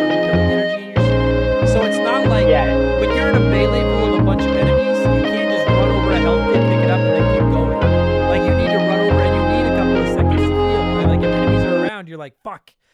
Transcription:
Already playing: analog polysynth F3 C4 D#4 G#4
0.11 lead electric guitar D#5
0.33 fm bass F2, analog polysynth F3 C4 D#4 G#4
0.95 fm bass A#1, analog polysynth G#3 C#4 D#4 C5, lead electric guitar C5
1.62 fm bass A#1
1.82 lead electric guitar D#5
2.24 fm bass A#1, analog polysynth G#3 C#4 D#4 C5, lead electric guitar C5
3.10 fm bass C#2, lead electric guitar A#4
3.33 fm bass A#1
3.54 lead electric guitar G#4
3.75 analog polysynth G#3 C#4 D#4 C5
4.19 fm bass A#1
4.38 fm bass C#2, analog polysynth G#3 C#4 D#4 C5, lead electric guitar C5
4.62 fm bass C#2
5.05 fm bass A#1
5.25 lead electric guitar D#5
5.66 fm bass A#1, analog polysynth G#3 C#4 D#4 A#4, lead electric guitar C5
6.11 lead electric guitar A#4
6.54 fm bass A#2, lead electric guitar C#5
7.18 fm bass A#1, analog polysynth G#3 C#4 D#4 C5
7.40 fm bass A#1
7.81 fm bass F1, analog polysynth F3 C4 D#4 G#4, lead electric guitar C5
8.48 fm bass F1
8.67 lead electric guitar D#5
9.09 fm bass F1, analog polysynth F3 C4 D#4 G#4, lead electric guitar C5
9.95 fm bass G#1, lead electric guitar A#4
10.19 fm bass F1
10.38 lead electric guitar G#4
10.61 analog polysynth F3 C4 D#4 G#4
11.04 fm bass F1
11.23 fm bass G#1, analog polysynth F3 C4 D#4 G#4, lead electric guitar C5
11.47 fm bass G#1

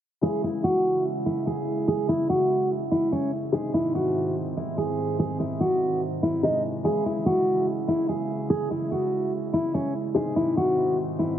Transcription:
0.21 felt piano C#3 E3 G#3 E4, analog synth pad C#3 G#3 E4, steel-string acoustic guitar G#4
0.44 steel-string acoustic guitar E4
0.64 steel-string acoustic guitar F#4
1.26 steel-string acoustic guitar E4
1.47 steel-string acoustic guitar G#4
1.88 steel-string acoustic guitar G#4
2.09 steel-string acoustic guitar E4
2.30 steel-string acoustic guitar F#4
2.91 steel-string acoustic guitar E4
3.12 steel-string acoustic guitar C#4
3.52 analog synth pad G#2 D#3 C4, felt piano C3 D#3 G#3 D#4, steel-string acoustic guitar G#4
3.74 steel-string acoustic guitar E4
3.95 steel-string acoustic guitar F#4
4.57 steel-string acoustic guitar E4
4.78 steel-string acoustic guitar G#4
5.19 steel-string acoustic guitar G#4
5.40 steel-string acoustic guitar E4
5.61 steel-string acoustic guitar F#4
6.23 steel-string acoustic guitar E4
6.43 felt piano C3 D#3 G#3 D#4, steel-string acoustic guitar D#4
6.84 felt piano C#3 E3 G#3 E4, analog synth pad C#3 G#3 E4, steel-string acoustic guitar G#4
7.06 steel-string acoustic guitar E4
7.26 steel-string acoustic guitar F#4
7.88 steel-string acoustic guitar E4
8.09 steel-string acoustic guitar G#4
8.50 steel-string acoustic guitar G#4
8.71 steel-string acoustic guitar E4
8.92 steel-string acoustic guitar F#4
9.53 steel-string acoustic guitar E4
9.74 steel-string acoustic guitar C#4
10.14 analog synth pad G#2 D#3 C4, felt piano C3 D#3 G#3 D#4, steel-string acoustic guitar G#4
10.36 steel-string acoustic guitar E4
10.57 steel-string acoustic guitar F#4
11.19 steel-string acoustic guitar E4

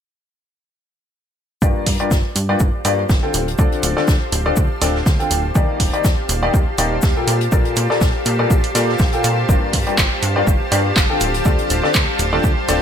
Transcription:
1.62 analog synth bass G1, grand piano G2 A#3 F4 G4 D5, ambient pad G4, kick, shaker
1.76 ambient pad C5 F5
1.86 analog synth bass G2, kick, open hi-hat
1.96 ambient pad A5, closed hi-hat
2.00 grand piano G2 A#3 F4 G4 D5
2.11 analog synth bass G1, kick, snare, shaker
2.36 analog synth bass G2, open hi-hat, shaker
2.49 grand piano G2 A#3 F4 G4 D5
2.60 analog synth bass G1, kick, shaker
2.85 analog synth bass G2, grand piano G2 A#3 F4 G4 D5, open hi-hat, shaker
3.09 analog synth bass G1, kick, snare, shaker
3.23 grand piano D3 C4 F4 A4 G5
3.34 analog synth bass D1, open hi-hat, shaker
3.48 closed hi-hat
3.58 analog synth bass D2, grand piano D3 C4 F4 A4 D5, kick, shaker
3.72 closed hi-hat
3.83 analog synth bass D1, open hi-hat, shaker
3.96 grand piano D3 C4 F4 A4 D5, snare
4.08 analog synth bass D2, kick, snare, shaker
4.32 analog synth bass D1, open hi-hat, shaker
4.46 grand piano D3 C4 F4 A4 D5
4.56 analog synth bass D2, kick, shaker
4.82 analog synth bass D1, grand piano D3 C4 F4 A4 D5, snare, open hi-hat, shaker
4.95 snare
5.06 analog synth bass D2, kick, snare, shaker
5.20 grand piano D3 C4 F4 A4 G5, closed hi-hat
5.31 analog synth bass D1, open hi-hat, shaker
5.55 analog synth bass D#2, grand piano D#3 A#3 D#4 G4 D5, kick, shaker
5.80 analog synth bass D#1, kick, open hi-hat
5.93 grand piano D#3 A#3 D#4 G4 D5, closed hi-hat
6.04 analog synth bass D#2, kick, snare, shaker
6.29 analog synth bass D#1, open hi-hat, shaker
6.43 grand piano D#3 A#3 D#4 G4 D5
6.54 analog synth bass D#2, kick, shaker
6.78 analog synth bass D#1, grand piano D#3 A#3 D#4 G4 D5, open hi-hat, shaker
7.02 analog synth bass D#2, kick, snare, shaker
7.16 grand piano A#2 A#3 F4 A4 G5
7.27 analog synth bass A#2, open hi-hat, shaker
7.41 closed hi-hat
7.52 analog synth bass A#1, grand piano A#2 A#3 F4 A4 D5, kick, shaker
7.65 closed hi-hat
7.76 analog synth bass A#2, open hi-hat, shaker
7.90 grand piano A#2 A#3 F4 A4 D5, snare
8.01 analog synth bass A#1, kick, snare, shaker
8.26 analog synth bass A#2, open hi-hat, shaker
8.39 grand piano A#2 A#3 F4 A4 D5
8.50 analog synth bass A#1, kick, shaker
8.64 open hi-hat
8.75 grand piano A#2 A#3 F4 A4 D5, analog synth bass A#2, snare, open hi-hat, shaker
8.89 snare
8.99 analog synth bass A#1, kick, snare, shaker
9.13 grand piano A#2 A#3 F4 A4 G5, closed hi-hat
9.24 analog synth bass A#2, open hi-hat, shaker
9.49 analog synth bass G1, grand piano G2 A#3 F4 G4 D5, kick, shaker
9.73 analog synth bass G2, kick, open hi-hat
9.87 grand piano G2 A#3 F4 G4 D5, closed hi-hat
9.98 analog synth bass G1, kick, snare, clap, shaker
10.22 analog synth bass G2, open hi-hat, shaker
10.36 grand piano G2 A#3 F4 G4 D5
10.47 analog synth bass G1, kick, shaker
10.72 grand piano G2 A#3 F4 G4 D5, analog synth bass G2, open hi-hat, shaker
10.96 analog synth bass G1, kick, snare, clap, shaker
11.10 grand piano D3 C4 F4 A4 G5
11.20 analog synth bass D1, open hi-hat, shaker
11.34 closed hi-hat
11.45 analog synth bass D2, grand piano D3 C4 F4 A4 D5, kick, shaker
11.59 closed hi-hat
11.70 analog synth bass D1, open hi-hat, shaker
11.83 grand piano D3 C4 F4 A4 D5, snare
11.94 analog synth bass D2, kick, snare, clap, shaker
12.19 analog synth bass D1, open hi-hat, shaker
12.33 grand piano D3 C4 F4 A4 D5
12.44 analog synth bass D2, kick, shaker
12.68 analog synth bass D1, grand piano D3 C4 F4 A4 D5, snare, open hi-hat, shaker

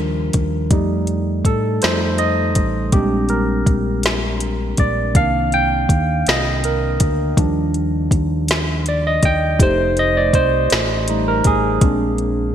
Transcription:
Already playing: fingered electric bass D#2, tine electric piano F3 G3 D4 A#4
0.33 fingered electric bass D#2, kick, closed hi-hat
0.71 fingered electric bass F2, tine electric piano G3 A3 D#4, kick, closed hi-hat
1.07 closed hi-hat
1.45 fingered electric bass A2, tine electric piano A4, kick, closed hi-hat
1.82 fingered electric bass F2, tine electric piano G3 A3 D#4 C5, snare, closed hi-hat
2.18 tine electric piano D#5, closed hi-hat
2.55 fingered electric bass A1, kick, closed hi-hat
2.92 fingered electric bass A#1, tine electric piano G3 G#3 C4 D4 G4, kick, closed hi-hat
3.29 tine electric piano A#4, closed hi-hat
3.66 fingered electric bass A#1, kick, closed hi-hat
4.03 snare, closed hi-hat
4.40 closed hi-hat
4.77 fingered electric bass A#1, tine electric piano D5, kick, closed hi-hat
5.15 fingered electric bass C2, tine electric piano D#3 A#3 D4 F5, kick, closed hi-hat
5.52 tine electric piano G5, closed hi-hat
5.89 fingered electric bass D#2, kick, closed hi-hat
6.27 fingered electric bass C2, tine electric piano D#5, snare, closed hi-hat
6.64 tine electric piano A#4, closed hi-hat
7.00 fingered electric bass D2, kick, closed hi-hat
7.37 fingered electric bass D#2, tine electric piano F3 G3 D4, kick, closed hi-hat
7.74 closed hi-hat
8.11 fingered electric bass D#2, kick, closed hi-hat
8.48 snare, closed hi-hat
8.86 tine electric piano D5, closed hi-hat
9.07 tine electric piano D#5
9.23 fingered electric bass D#2, tine electric piano G5, kick, closed hi-hat
9.59 fingered electric bass F1, tine electric piano A3 D#4 G4 C5, kick, closed hi-hat
9.97 tine electric piano D#5, closed hi-hat
10.17 tine electric piano D5
10.33 fingered electric bass C2, tine electric piano C5, kick, closed hi-hat
10.70 fingered electric bass A1, snare, closed hi-hat
11.08 tine electric piano G3 A3 D#4, closed hi-hat
11.28 tine electric piano A#4
11.44 fingered electric bass A1, tine electric piano G#4, kick, closed hi-hat
11.81 fingered electric bass A#1, tine electric piano G#3 C4 D4, kick, closed hi-hat
12.18 closed hi-hat

